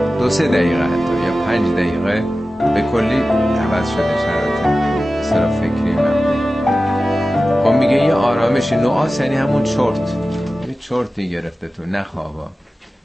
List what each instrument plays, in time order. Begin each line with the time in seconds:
Already playing: double bass G1, felt piano G2 D3 B4 D5 E5, viola A3, analog synth pad B3 G4 D5, cello D4
0.15 viola G3
0.48 double bass F1, felt piano F2 A4, viola F3, analog synth pad A3 A4, cello F4
1.21 felt piano C3
2.60 double bass D2, felt piano D2 F5, viola A3, cello D4
2.96 viola D4, cello E4
3.29 felt piano A2 E5, viola C4, cello F4
3.64 viola B3, cello G4
3.98 felt piano D5
4.64 felt piano D2 F#5, viola A3, cello F#4, analog synth pad D5
4.98 viola A3, cello E4
5.31 felt piano A2 E5, cello D4
5.63 cello C4
5.97 viola D4, felt piano D5
6.66 double bass G1, felt piano G2 G5, analog synth pad G3 B4, viola B3, cello B3
7.01 cello E4
7.34 felt piano D3 F5, viola A3, cello D4
7.50 felt piano D5
7.66 felt piano E5
7.82 felt piano D5
8.01 viola G3, felt piano E5
8.39 viola B3
8.72 felt piano D2 E5, double bass D2, analog synth pad F3 A4, viola A3, cello D4
9.47 felt piano A2 D5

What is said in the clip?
دو سه دقیقه حتی یا پنج دقیقه به کلی عوض شده شرایط به فکری مغزی. خب میگه یه آرامش نوعاس یعنی همون چرت. یه چرتی گرفته تو نخوابا